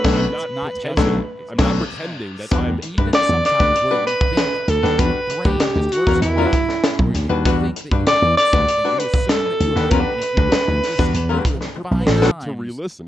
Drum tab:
CC |x---------x-----|----------------|----------------|----------------|
HH |----------------|x-x-x-x-x-x-x-x-|x-x-x-x-x-x-x-x-|x-x-x-x-x-x-x-x-|
SD |o-----o---o-----|----o-oo----o--o|----o--o---oo-o-|----o-oo----o--o|
BD |o-----o---o-----|o--o---o---o----|o--o---o--o--o--|o--o---o---o----|

CC |----------------|
HH |x-x-x-o-x-x-----|
SD |----o-oo---o--oo|
BD |o--o---o--o-----|